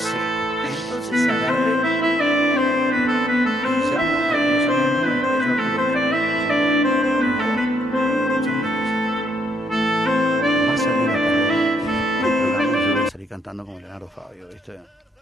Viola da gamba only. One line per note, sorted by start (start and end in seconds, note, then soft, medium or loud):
1.11 1.30 B3 medium
1.28 1.36 A3 medium
1.34 1.40 B3 medium
1.38 1.47 A3 medium
1.47 1.81 C4 medium
1.83 2.00 E4 medium
2.01 2.18 E4 medium
2.19 2.36 D4 medium
2.36 2.53 D4 medium
2.54 2.71 C4 medium
2.74 2.94 C4 medium
2.92 3.27 B3 medium
3.28 3.47 B3 medium
3.45 3.62 A3 medium
3.63 3.82 C4 medium
3.81 3.91 D4 medium
3.92 4.00 F4 medium
3.98 4.35 E4 medium
4.34 4.69 D4 medium
4.69 5.03 C4 medium
5.06 5.22 B3 medium
5.23 5.44 C4 medium
5.42 5.58 B3 medium
5.59 5.76 A3 medium
5.77 6.15 C4 medium
6.13 6.48 E4 medium
6.49 6.86 D4 medium
6.84 7.02 C4 medium
7.03 7.18 C4 medium
7.19 7.36 B3 medium
7.37 7.57 A3 medium
7.56 7.73 B3 medium
7.91 8.11 C4 medium
8.09 8.27 D4 medium
8.27 8.63 C4 medium
8.61 9.33 A3 medium
9.69 10.07 A3 medium
10.06 10.41 C4 medium
10.42 10.58 D4 medium
10.59 10.78 D4 medium
10.77 10.92 C4 medium
10.93 11.10 C4 medium
11.12 11.29 D4 medium
11.30 11.38 D4 medium
11.47 11.72 E4 medium
11.83 12.21 A3 medium
12.19 12.54 C4 medium
12.55 12.68 D4 medium
12.70 12.92 D4 medium
12.90 13.08 C4 medium